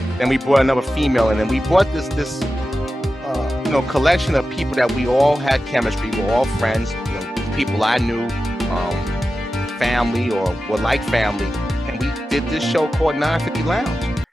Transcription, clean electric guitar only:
5.51 5.56 G3 medium
5.67 5.74 D4 medium
5.82 5.90 G3 loud
5.98 6.05 G3 medium
6.13 6.18 G4 medium
6.28 6.36 A#3 loud
6.44 6.49 D4 medium
6.60 6.67 G3 medium
6.75 6.79 G3 medium
6.90 6.98 D4 medium
7.06 7.17 G3 loud
7.21 7.29 G3 medium
7.37 7.41 G4 medium
7.52 7.60 A#3 loud
7.68 7.75 D4 medium
7.83 7.91 G3 medium
7.98 8.03 G3 medium
8.14 8.22 D4 medium
8.29 8.37 G3 medium
8.45 8.53 G3 medium
8.61 8.65 G4 medium
8.76 8.84 A#3 loud
8.91 8.96 D4 medium
9.07 9.14 G3 medium
9.22 9.27 G3 medium
9.38 9.45 D4 medium
9.53 9.65 G3 loud
9.68 9.76 G3 medium
9.84 9.89 G4 medium
10.00 10.07 A#3 loud
10.15 10.23 D4 medium
10.31 10.38 G3 medium
10.46 10.51 A#3 medium
10.61 10.69 F4 medium
10.77 10.85 A#3 medium
10.92 11.00 A#3 medium
11.08 11.13 A#4 medium
11.23 11.31 D4 loud
11.39 11.43 F4 medium
11.54 11.62 A#3 medium
11.70 11.74 A#3 medium
11.85 11.93 F4 medium
12.01 12.12 A#3 loud
12.16 12.24 A#3 medium
12.31 12.36 A#4 medium
12.47 12.55 D4 loud
12.62 12.70 F4 medium
12.78 12.86 A#3 medium
12.93 12.98 A#3 medium
13.09 13.16 F4 medium
13.24 13.32 A#3 loud
13.40 13.47 A#3 medium
13.55 13.60 A#4 medium
13.70 13.78 D4 loud
13.86 13.91 F4 medium
14.02 14.09 A#3 medium
14.17 14.22 A#3 medium

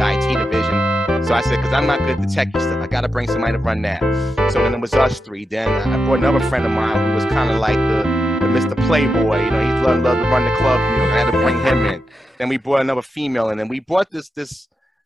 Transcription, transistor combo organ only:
0.00 0.33 G4 medium
0.00 0.34 C5 loud
0.35 0.44 C5 medium
0.35 0.43 E5 loud
0.54 0.70 C5 medium
0.54 0.70 E5 loud
0.72 1.06 C5 medium
0.72 1.06 E5 loud
1.09 1.17 G4 medium
1.09 1.17 D5 medium
1.27 1.61 A4 medium
1.27 1.61 C5 medium
1.64 2.14 A4 medium
1.64 2.14 C5 medium
4.38 4.49 A4 medium
4.38 4.49 B4 loud
4.38 4.49 D5 loud
4.56 4.68 A4 medium
4.56 4.68 B4 medium
4.56 4.68 D5 medium
4.93 5.04 A4 loud
4.93 5.04 B4 medium
4.93 5.04 D5 medium
5.66 5.78 A4 medium
5.66 5.78 B4 medium
5.66 5.78 D5 medium
5.86 6.19 G3 medium
5.86 6.19 C4 medium
6.22 6.39 C4 medium
6.22 6.39 E4 medium
6.40 6.48 F4 medium
6.40 6.48 A4 medium
6.59 6.93 E4 medium
6.59 6.94 G4 medium
6.95 7.29 E4 medium
6.95 7.32 G4 medium
7.31 7.48 E4 medium
7.31 7.48 A4 loud
7.49 7.58 E4 medium
7.49 7.57 G4 medium
7.68 8.02 E4 medium
7.68 8.02 G4 medium
8.04 8.38 C4 medium
8.04 8.38 E4 medium
8.41 8.66 C4 medium
8.41 8.66 E4 medium
8.77 9.12 A3 medium
8.77 9.13 C4 medium
9.14 9.23 C4 medium
9.14 9.22 E4 loud
9.32 9.50 F4 medium
9.32 9.49 A4 medium
9.50 9.85 E4 medium
9.50 9.84 G4 loud
9.87 9.96 E4 medium
9.87 9.95 G4 medium
10.05 10.23 F4 medium
10.05 10.22 A4 medium
10.23 11.29 A4 medium
10.23 11.29 C5 loud
11.69 11.87 E5 medium

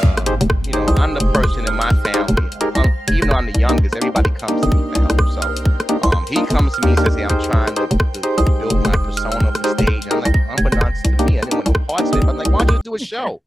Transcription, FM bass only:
0.41 0.47 F1 loud
0.88 0.94 C2 medium
1.20 1.31 F1 medium
1.35 1.99 F1 medium
2.28 2.35 F1 loud
2.75 2.82 C2 loud
3.08 3.18 F1 medium
3.22 3.51 F1 medium
3.54 3.86 C2 medium
4.16 4.22 C2 loud
4.63 4.69 G1 loud
4.95 5.06 C2 medium
5.10 5.74 C2 medium
6.03 6.10 C2 loud
6.50 6.57 G1 loud
6.82 7.49 D#2 medium
7.91 7.97 F1 loud
8.38 8.44 C2 loud
8.70 8.81 F1 medium
8.85 9.49 F1 medium
9.78 9.85 F1 loud
10.25 10.32 C2 loud
10.58 10.68 F1 medium
10.72 11.01 F1 medium
11.04 11.36 C2 medium
11.66 11.72 C2 loud
12.13 12.19 G1 medium
12.45 12.56 C2 medium
12.60 12.81 C2 medium

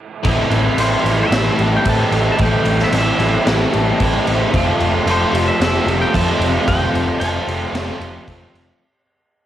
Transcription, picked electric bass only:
0.25 0.42 A1 medium
0.50 0.68 A1 medium
0.76 0.94 A1 medium
1.04 1.22 A1 medium
1.31 1.48 A1 medium
1.59 1.76 A1 medium
1.86 2.03 A2 medium
2.11 2.29 A1 medium
2.40 2.57 A1 medium
2.65 2.83 A1 medium
2.92 3.10 A1 medium
3.19 3.36 A1 medium
3.46 3.64 A1 medium
3.74 3.91 A1 medium
4.00 4.17 A1 medium
4.27 4.44 A1 medium
4.54 4.71 F1 medium
4.80 4.97 F1 medium
5.06 5.23 F1 medium
5.33 5.50 F1 medium
5.60 5.77 F1 medium
5.86 6.04 F1 medium
6.14 6.31 F2 medium
6.39 6.57 F1 medium
6.68 6.85 F1 medium
6.93 7.10 F1 medium
7.20 7.38 F1 medium
7.47 7.64 F1 medium
7.72 7.90 F1 medium
8.00 8.18 F1 medium
8.28 8.45 F1 medium
8.53 8.71 F1 medium

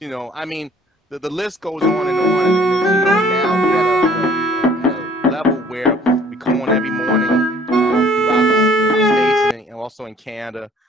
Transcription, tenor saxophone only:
1.82 2.86 F#4 medium
2.85 3.04 G4 medium
3.05 3.46 A4 medium
3.45 4.07 F#4 loud
4.06 4.86 E4 medium
6.70 7.66 E4 medium
7.72 7.95 F#4 medium
7.93 8.31 A4 medium
8.32 8.95 A4 loud
8.94 9.51 G#4 loud

